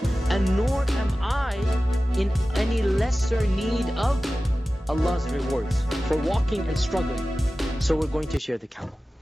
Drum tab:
CC |x---------------|----------------|----------------|----------------|
HH |x-x-x-o-x-x-x-x-|x-x-x-o-x-x-x-x-|x-x-x-o-x-x-x-x-|x-x-x-o-x-x-x-x-|
SD |--------o-------|--------o--o----|--------o-------|---o----o--o----|
BD |o-----o---o-o---|------o-----o---|o-----o---o-o---|------o-----o---|

CC |----------------|
HH |x-x-x-o-x-x-x-x-|
SD |--------o-------|
BD |o-----o---o-o---|